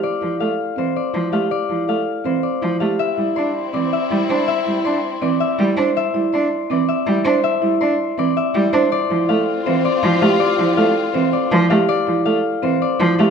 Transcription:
<<
  \new Staff \with { instrumentName = "Harp" } { \time 4/4 \key d \minor \tempo 4 = 162 <c'' d'' f'' c'''>4 f''4 c''8 d''4 f''8 | d''4 f''4 c''8 d''4 f''8 | e''4 c'''4 d''8 e''4 c'''8 | e''4 c'''4 d''8 e''4 c'''8 |
e''4 c'''4 d''8 e''4 c'''8 | e''4 c'''4 d''8 e''4 c'''8 | d''4 f''4 c''8 d''4 f''8 | d''4 f''4 c''8 d''4 f''8 |
d''4 f''4 c''8 d''4 f''8 | }
  \new Staff \with { instrumentName = "Marimba" } { \time 4/4 \key d \minor r8 e'8 a'8 r8 c'8 r8 e'8 g'8 | r8 e'8 a'8 r8 c'8 r8 e'8 g'8 | r8 e'8 d''8 r8 c'8 r8 e'8 c''8 | r8 e'8 d''8 r8 c'8 r8 e'8 c''8 |
r8 e'8 d''8 r8 c'8 r8 e'8 c''8 | r8 e'8 d''8 r8 c'8 r8 e'8 c''8 | r8 e'8 a'8 r8 c'8 r8 e'8 g'8 | r8 e'8 a'8 r8 c'8 r8 e'8 g'8 |
r8 e'8 a'8 r8 c'8 r8 e'8 g'8 | }
  \new Staff \with { instrumentName = "Violin section" } { \time 4/4 \key d \minor r1 | r1 | <c' e'>1~ | <c' e'>2.~ <c' e'>8 r8 |
r1 | r1 | <c' f'>1~ | <c' f'>2.~ <c' f'>8 r8 |
r1 | }
  \new Staff \with { instrumentName = "Cello" } { \clef bass \time 4/4 \key d \minor r8 f8 a8 r8 e8 r8 f8 a8 | r8 f8 a8 r8 e8 r8 f8 a8 | r8 g8 d'8 r8 e8 r8 g8 d'8 | r8 g8 d'8 r8 e8 r8 g8 d'8 |
r8 g8 d'8 r8 e8 r8 g8 d'8 | r8 g8 d'8 r8 e8 r8 g8 d'8 | r8 f8 a8 r8 e8 r8 f8 a8 | r8 f8 a8 r8 e8 r8 f8 a8 |
r8 f8 a8 r8 e8 r8 f8 a8 | }
>>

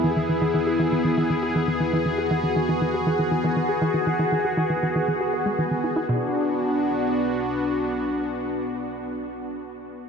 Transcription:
<<
  \new Staff \with { instrumentName = "Analog synth pad" } { \time 4/4 \key b \dorian \tempo 4 = 119 << { <b gis'>1~ | <b gis'>1~ | <b gis'>1 | <b d' fis'>1~ |
<b d' fis'>1 | } \\ { e'1 | fis'1~ | fis'1 | r1 |
r1 | } >> }
  \new Staff \with { instrumentName = "Synth arpeggio sound" } { \clef bass \time 4/4 \key b \dorian e16 e16 e16 e16 e16 gis'16 e16 e16 e16 e16 e16 gis'16 e16 e16 e16 e16 | e16 gis'16 e16 e16 e16 e16 e16 gis'16 e16 e16 e16 e16 e16 gis'16 e16 e16 | e16 e16 e16 gis'16 e16 e16 e16 e16 e16 gis'16 b'16 gis16 e16 e16 e'16 e'16 | b,8 r2. r8 |
r1 | }
  \new Staff \with { instrumentName = "Synth drone" } { \clef bass \time 4/4 \key b \dorian e,1~ | e,1~ | e,1 | b,,2. r4 |
r1 | }
>>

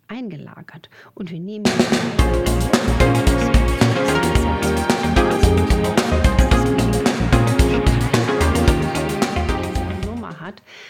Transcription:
<<
  \new Staff \with { instrumentName = "Analog polysynth" } { \time 4/4 \key bes \dorian \tempo 4 = 111 << { r1 | r1 | r2. f''16 <c'' ees''>16 <aes' c''>16 <f' aes'>16~ | <f' aes'>16 r2. r8. |
r2. <aes' c''>8 <c'' ees''>16 <aes' c''>16 | } \\ { r1 | <des' f' aes' c''>4 r8 <c' des' f' aes' c''>4~ <c' des' f' aes' c''>16 r8 <des' f' aes' c''>16 <des' f' g' aes' bes'>8~ | <des' f' g' aes' bes'>4 r8 <c' ees' g' aes'>4. r4 | <c' des' f' aes'>4 r8 <c' des' f' aes'>4~ <c' des' f' aes'>16 r8 <c' des' f' aes'>16 <bes des' f' g'>8~ |
<bes des' f' g'>4 r8 <aes c' ees' g'>4. r4 | } >> }
  \new Staff \with { instrumentName = "Clean electric guitar" } { \time 4/4 \key bes \dorian r1 | bes16 r16 aes16 r8. bes16 des'16 r16 bes16 aes16 r16 des'16 r8 bes16 | bes16 r16 g16 r8 bes16 r16 bes16 r16 aes16 r16 c'16 bes16 r8 c'16 | bes16 r16 aes16 r8. bes16 des'16 r16 bes16 aes16 r16 des'16 r8 bes16 |
bes16 r16 des'16 r8 f'16 r16 ees'16 r16 ees'16 r16 c'16 ees'16 r8 f'16 | }
  \new Staff \with { instrumentName = "String section" } { \time 4/4 \key bes \dorian r1 | <aes bes des'>2.~ <aes bes des'>8 <ees f' g''>8~ | <ees f' g''>4. <f aes ees'>2~ <f aes ees'>8 | <des aes bes>2.~ <des aes bes>8 <ees f' g'>8~ |
<ees f' g'>4. <f aes ees'>2~ <f aes ees'>8 | }
  \new Staff \with { instrumentName = "Analog synth bass" } { \clef bass \time 4/4 \key bes \dorian r1 | bes,,8 bes,,8 r16 bes,,16 bes,8 bes,,8 bes,,8 bes,16 r16 ees,16 e,16 | ees,8 ees,8 r16 ees,16 f8 f,8 f,8 r16 ees,16 c,16 ces,16 | bes,,8 bes,,8 r16 bes,,16 bes,8 bes,,8 bes,,8 bes,16 r16 ees,16 e,16 |
ees,8 ees,8 r16 ees,16 f,8 f,8 f,8 f16 f,16 r16 ges,16 | }
  \new DrumStaff \with { instrumentName = "Drums" } \drummode { \time 4/4 r4 r4 r4 sn16 sn16 sn8 | <hh bd>16 hh16 hh16 hh16 <hc sn>16 hh16 <hh bd>16 hh16 <hh bd>8 <hh bd>16 hh16 <hc sn>8 hh16 hh16 | <hh bd>8 hh16 hh16 <hc sn>16 hh16 <hh bd>16 hh16 <hh bd>16 hh16 <hh bd>16 hh16 <hc sn>8 <hh bd>16 <hh bd>16 | <hh bd>16 hh16 hh16 hh16 <hc sn>8 <hh bd>16 hh16 <hh bd>8 <hh bd>16 hh16 <hc sn>8 hh16 hh16 |
<hh bd>16 hh16 hh16 hh16 <hc sn>16 hh16 <hh bd>16 hh16 <hh bd>8 <hh bd>16 hh16 sn16 sn16 sn16 sn16 | }
>>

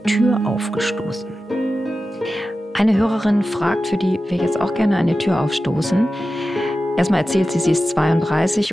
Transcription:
\new Staff \with { instrumentName = "Nylon-string guitar" } { \time 4/4 \key des \lydian \tempo 4 = 83 <aes c' ees' bes'>8 ees'8 bes'4 <c' ees' bes'>8 ees'8 bes'4 | des8 f'8 aes'4 <des' f' aes'>8 f'8 aes'4 | des8 f'8 aes'4 <des' f' aes'>8 f'8 aes'4 | }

